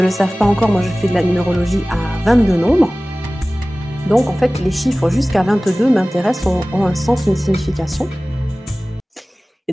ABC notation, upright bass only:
X:1
M:4/4
L:1/8
Q:1/4=80
K:Dm
V:1 name="Upright bass" clef=bass
z A,,,4 A,,, G,,, D,,- | D,, D,,4 C,, D,, z | z D,,4 D,, C,, A,,, |]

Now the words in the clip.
le savent pas encore, moi je fais de la numérologie à 22 nombres. Donc en fait, les chiffres jusqu'à 22 m'intéressent, ont, ont un sens, une signification. Et